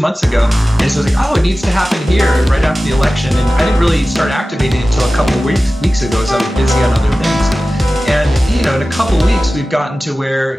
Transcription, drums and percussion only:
0.23 kick loud
0.23 open hi-hat soft
0.39 open hi-hat soft
0.51 open hi-hat medium
0.67 open hi-hat soft
0.79 snare loud
0.79 open hi-hat soft
0.95 open hi-hat soft
1.07 kick loud
1.07 open hi-hat medium
1.23 open hi-hat soft
1.35 kick loud
1.35 open hi-hat soft
1.51 open hi-hat soft
1.63 kick medium
1.63 snare medium
1.63 open hi-hat soft
1.71 open hi-hat soft
1.79 open hi-hat soft
1.85 open hi-hat medium
1.91 snare loud
2.07 open hi-hat soft
2.19 open hi-hat medium
2.35 open hi-hat soft
2.47 kick loud
2.47 open hi-hat soft
2.63 snare soft
2.63 open hi-hat soft
2.75 open hi-hat medium
2.91 open hi-hat soft
3.03 snare loud
3.03 open hi-hat soft
3.19 open hi-hat soft
3.31 kick loud
3.31 open hi-hat medium
3.47 open hi-hat soft
3.59 kick medium
3.59 snare medium
3.59 open hi-hat soft
3.75 open hi-hat soft
3.87 kick loud
3.87 open hi-hat medium
4.03 open hi-hat soft
4.16 snare loud
4.16 open hi-hat soft
4.31 open hi-hat soft
4.59 open hi-hat soft
4.71 kick loud
4.71 open hi-hat soft
4.87 open hi-hat soft
5.00 open hi-hat medium
5.16 open hi-hat soft
5.28 snare loud
5.28 open hi-hat soft
5.44 open hi-hat soft
5.56 kick loud
5.56 open hi-hat medium
5.84 kick loud
5.84 open hi-hat soft
6.00 open hi-hat soft
6.12 kick medium
6.12 snare medium
6.12 open hi-hat medium
6.28 open hi-hat soft
6.40 snare loud
6.40 open hi-hat soft
6.56 open hi-hat soft
6.68 open hi-hat medium
6.84 open hi-hat soft
6.96 kick loud
6.96 open hi-hat soft
7.12 snare soft
7.12 open hi-hat soft
7.24 open hi-hat medium
7.40 open hi-hat soft
7.52 snare loud
7.52 open hi-hat soft
7.68 open hi-hat soft
7.80 kick loud
7.80 open hi-hat medium
7.88 open hi-hat medium
7.96 open hi-hat soft
8.02 open hi-hat soft
8.08 kick medium
8.08 snare medium
8.08 open hi-hat soft
8.24 open hi-hat soft
8.36 kick loud
8.36 open hi-hat medium
8.52 open hi-hat soft
8.64 snare loud
8.64 open hi-hat soft
8.92 open hi-hat medium
9.08 open hi-hat soft
9.20 kick loud
9.20 open hi-hat loud

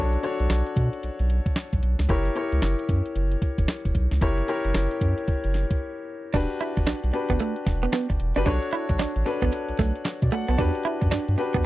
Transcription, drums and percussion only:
0.13 closed hi-hat soft
0.23 closed hi-hat medium
0.40 closed hi-hat medium
0.50 snare loud
0.50 clap medium
0.50 closed hi-hat medium
0.67 closed hi-hat soft
0.76 kick medium
0.76 closed hi-hat medium
0.93 closed hi-hat medium
1.03 closed hi-hat medium
1.19 closed hi-hat medium
1.30 closed hi-hat medium
1.46 kick medium
1.46 closed hi-hat medium
1.56 snare loud
1.56 clap medium
1.56 closed hi-hat medium
1.73 kick loud
1.73 closed hi-hat medium
1.83 closed hi-hat medium
1.99 snare medium
1.99 closed hi-hat medium
2.09 kick loud
2.09 closed hi-hat medium
2.25 closed hi-hat soft
2.36 closed hi-hat medium
2.52 closed hi-hat medium
2.62 snare medium
2.62 clap medium
2.62 closed hi-hat medium
2.79 closed hi-hat soft
2.89 kick medium
2.89 closed hi-hat medium
3.06 closed hi-hat medium
3.15 closed hi-hat medium
3.32 closed hi-hat medium
3.42 kick medium
3.42 closed hi-hat medium
3.58 kick medium
3.58 closed hi-hat medium
3.68 snare loud
3.68 clap medium
3.68 closed hi-hat medium
3.85 kick medium
3.85 closed hi-hat medium
3.95 kick medium
3.95 closed hi-hat medium
4.11 snare medium
4.11 closed hi-hat medium
4.21 kick loud
4.21 closed hi-hat medium
4.38 closed hi-hat soft
4.48 closed hi-hat medium
4.64 closed hi-hat medium
4.74 snare loud
4.74 clap medium
4.74 closed hi-hat medium
4.91 closed hi-hat soft
5.01 kick medium
5.01 closed hi-hat medium
5.18 closed hi-hat soft
5.28 kick loud
5.28 closed hi-hat medium
5.44 closed hi-hat medium
5.54 snare medium
5.54 closed hi-hat medium
5.71 kick loud
5.71 closed hi-hat medium
6.34 kick loud
6.34 closed hi-hat medium
6.34 crash medium
6.50 closed hi-hat soft
6.61 closed hi-hat medium
6.77 kick medium
6.77 closed hi-hat medium
6.87 snare loud
6.87 clap medium
6.87 closed hi-hat medium
7.04 closed hi-hat soft
7.14 closed hi-hat medium
7.30 kick medium
7.30 closed hi-hat medium
7.40 clap medium
7.40 closed hi-hat medium
7.56 closed hi-hat medium
7.67 kick medium
7.67 snare medium
7.67 closed hi-hat medium
7.83 closed hi-hat medium
7.93 snare loud
7.93 clap medium
7.93 closed hi-hat medium
8.10 kick medium
8.10 closed hi-hat medium
8.20 closed hi-hat medium
8.36 closed hi-hat medium
8.46 kick loud
8.46 closed hi-hat medium
8.62 closed hi-hat soft
8.73 closed hi-hat medium
8.89 kick loud
8.89 closed hi-hat medium
8.99 snare loud
8.99 clap medium
8.99 closed hi-hat medium
9.16 closed hi-hat medium
9.26 open hi-hat medium
9.42 kick medium
9.42 closed hi-hat medium
9.52 clap medium
9.52 closed hi-hat medium
9.69 closed hi-hat soft
9.79 kick medium
9.79 snare medium
9.79 closed hi-hat medium
9.96 closed hi-hat medium
10.05 snare loud
10.05 clap medium
10.05 closed hi-hat medium
10.22 kick medium
10.22 closed hi-hat medium
10.32 closed hi-hat medium
10.48 closed hi-hat medium
10.59 kick loud
10.59 closed hi-hat medium
10.75 closed hi-hat soft
10.85 closed hi-hat medium
11.02 kick loud
11.02 closed hi-hat medium
11.11 snare medium
11.11 clap medium
11.11 closed hi-hat medium
11.28 closed hi-hat soft
11.38 open hi-hat medium
11.54 kick medium
11.54 closed hi-hat medium

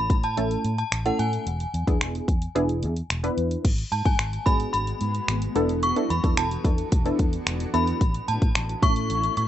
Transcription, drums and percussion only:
0.10 kick medium
0.10 closed hi-hat medium
0.23 closed hi-hat soft
0.37 closed hi-hat medium
0.51 closed hi-hat soft
0.65 closed hi-hat medium
0.78 closed hi-hat medium
0.92 finger snap loud
0.92 closed hi-hat loud
1.06 closed hi-hat medium
1.19 closed hi-hat medium
1.33 closed hi-hat medium
1.47 closed hi-hat medium
1.60 closed hi-hat medium
1.74 closed hi-hat medium
1.87 kick medium
1.87 closed hi-hat soft
2.01 finger snap loud
2.01 closed hi-hat medium
2.15 closed hi-hat soft
2.28 kick medium
2.28 closed hi-hat medium
2.42 closed hi-hat medium
2.56 closed hi-hat medium
2.69 closed hi-hat soft
2.83 closed hi-hat medium
2.96 closed hi-hat medium
3.10 finger snap loud
3.10 closed hi-hat loud
3.24 closed hi-hat medium
3.38 closed hi-hat medium
3.51 closed hi-hat medium
3.65 kick medium
3.65 closed hi-hat medium
3.65 crash medium
3.78 closed hi-hat medium
3.92 closed hi-hat medium
4.06 kick medium
4.06 closed hi-hat soft
4.19 finger snap loud
4.19 closed hi-hat medium
4.33 closed hi-hat soft
4.46 kick medium
4.46 closed hi-hat medium
4.60 closed hi-hat medium
4.74 closed hi-hat loud
4.87 closed hi-hat soft
5.01 closed hi-hat medium
5.15 closed hi-hat medium
5.28 finger snap loud
5.28 closed hi-hat loud
5.42 closed hi-hat medium
5.56 closed hi-hat medium
5.69 closed hi-hat medium
5.83 closed hi-hat medium
5.96 closed hi-hat medium
6.10 closed hi-hat medium
6.24 kick medium
6.24 closed hi-hat soft
6.37 finger snap loud
6.37 closed hi-hat medium
6.51 closed hi-hat medium
6.65 kick medium
6.65 closed hi-hat medium
6.78 closed hi-hat medium
6.92 kick medium
6.92 closed hi-hat loud
7.06 closed hi-hat medium
7.19 kick medium
7.19 closed hi-hat medium
7.33 closed hi-hat medium
7.47 finger snap loud
7.47 closed hi-hat loud
7.60 closed hi-hat medium
7.74 closed hi-hat medium
7.87 closed hi-hat medium
8.01 kick medium
8.01 closed hi-hat medium
8.14 closed hi-hat medium
8.28 closed hi-hat medium
8.42 kick medium
8.42 closed hi-hat soft
8.55 finger snap loud
8.55 closed hi-hat medium
8.69 closed hi-hat medium
8.83 kick medium
8.83 closed hi-hat medium
8.96 closed hi-hat medium
9.10 closed hi-hat loud
9.23 closed hi-hat soft
9.37 closed hi-hat medium

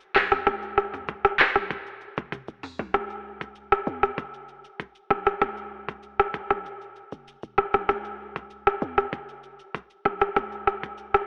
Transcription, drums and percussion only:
0.00 shaker medium
0.16 cross-stick medium
0.16 clap medium
0.16 mid tom medium
0.16 open hi-hat medium
0.16 shaker medium
0.31 cross-stick medium
0.31 mid tom loud
0.31 shaker medium
0.47 kick loud
0.47 cross-stick loud
0.47 shaker medium
0.62 shaker medium
0.78 cross-stick medium
0.78 shaker soft
0.94 mid tom loud
0.94 shaker medium
1.08 kick loud
1.08 shaker medium
1.25 cross-stick loud
1.25 shaker medium
1.39 clap loud
1.39 open hi-hat medium
1.39 shaker medium
1.55 cross-stick medium
1.55 shaker medium
1.71 kick loud
1.71 shaker medium
1.87 shaker soft
2.01 shaker medium
2.17 kick medium
2.17 shaker medium
2.32 kick medium
2.32 high tom medium
2.32 shaker medium
2.48 shaker soft
2.63 mid tom loud
2.63 open hi-hat medium
2.63 shaker medium
2.79 floor tom loud
2.79 shaker medium
2.94 kick loud
2.94 cross-stick loud
2.94 shaker medium
3.10 shaker medium
3.41 kick medium
3.41 shaker medium
3.55 shaker medium
3.72 cross-stick loud
3.72 shaker medium
3.87 shaker soft
4.03 cross-stick medium
4.03 shaker medium
4.18 kick medium
4.18 shaker medium
4.34 shaker soft
4.48 shaker soft
4.64 shaker medium
4.80 kick medium
4.80 shaker medium
4.95 shaker soft
5.11 kick medium
5.11 cross-stick medium
5.26 cross-stick medium
5.26 shaker medium
5.42 kick loud
5.42 cross-stick loud
5.42 shaker medium
5.57 shaker medium
5.89 kick medium
5.89 shaker medium
6.03 shaker medium
6.20 cross-stick loud
6.20 shaker medium
6.34 kick medium
6.34 shaker soft
6.50 cross-stick medium
6.50 shaker medium
6.66 shaker medium
6.81 shaker soft
6.96 shaker soft
7.12 shaker medium
7.28 shaker medium
7.43 shaker soft
7.58 kick medium
7.58 cross-stick medium
7.74 cross-stick medium
7.74 shaker medium
7.89 kick loud
7.89 cross-stick loud
7.89 shaker medium
8.05 shaker medium
8.36 kick medium
8.36 shaker medium
8.50 shaker medium
8.67 cross-stick loud
8.67 shaker medium
8.82 shaker soft
8.98 cross-stick medium
8.98 shaker medium
9.13 kick medium
9.13 shaker medium
9.29 shaker soft
9.43 shaker soft
9.59 shaker medium
9.75 kick medium
9.75 shaker medium
9.90 shaker soft
10.05 kick medium
10.05 cross-stick medium
10.21 cross-stick medium
10.21 shaker medium
10.36 kick loud
10.36 cross-stick medium
10.36 shaker medium
10.52 shaker medium
10.67 cross-stick medium
10.67 shaker soft
10.83 kick medium
10.83 shaker soft
10.98 shaker medium
11.14 cross-stick loud
11.14 shaker medium

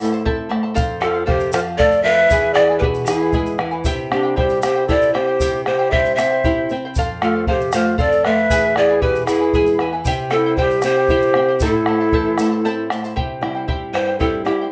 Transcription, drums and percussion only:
0.00 bombo rim medium
0.13 shaker soft
0.26 bombo low medium
0.51 bombo rim medium
0.76 bombo low medium
0.76 shaker medium
1.02 bombo rim medium
1.15 bombo rim soft
1.28 bombo low medium
1.40 shaker soft
1.53 bombo rim medium
1.53 shaker medium
1.79 bombo low medium
1.79 shaker soft
1.91 shaker soft
2.30 bombo low medium
2.30 shaker medium
2.56 bombo rim medium
2.69 bombo rim soft
2.82 bombo low medium
2.94 shaker soft
3.07 bombo rim medium
3.07 shaker medium
3.32 bombo low medium
3.32 shaker soft
3.46 shaker soft
3.59 bombo rim medium
3.84 bombo low medium
3.84 shaker medium
4.12 bombo rim medium
4.24 bombo rim soft
4.38 bombo low medium
4.50 shaker soft
4.62 bombo rim medium
4.62 shaker medium
4.89 bombo low medium
4.89 shaker soft
5.02 shaker soft
5.15 bombo rim medium
5.40 bombo rim soft
5.40 bombo low medium
5.40 shaker loud
5.53 bombo rim soft
5.66 bombo rim medium
5.93 bombo rim soft
5.93 bombo low medium
6.05 shaker soft
6.18 bombo rim medium
6.18 shaker loud
6.44 bombo low medium
6.44 shaker soft
6.70 shaker soft
6.95 bombo low medium
6.95 shaker loud
7.22 bombo rim medium
7.35 bombo rim soft
7.47 bombo low medium
7.60 shaker soft
7.72 bombo rim medium
7.72 shaker loud
7.98 bombo low medium
7.98 shaker soft
8.12 shaker soft
8.25 bombo rim medium
8.50 bombo low medium
8.50 shaker medium
8.76 bombo rim medium
8.89 bombo rim soft
9.02 bombo low medium
9.15 shaker soft
9.27 bombo rim medium
9.27 shaker loud
9.53 bombo low medium
9.53 shaker soft
9.66 shaker soft
9.79 bombo rim medium
10.05 bombo low medium
10.05 shaker loud
10.31 bombo rim medium
10.44 bombo rim soft
10.57 bombo low medium
10.70 shaker soft
10.82 bombo rim medium
10.82 shaker loud
11.08 bombo low medium
11.08 shaker soft
11.21 shaker soft
11.34 bombo rim medium
11.60 bombo low medium
11.60 shaker loud
11.74 bombo rim soft
11.86 bombo rim medium
12.12 bombo low medium
12.38 bombo rim medium
12.38 shaker medium
12.52 bombo rim soft
12.64 bombo rim soft
12.64 shaker soft
12.90 bombo rim medium
12.90 shaker soft
13.04 bombo rim soft
13.04 shaker soft
13.17 bombo low medium
13.43 bombo rim medium
13.68 bombo low medium
13.95 bombo rim medium
14.21 bombo low medium
14.47 bombo rim medium

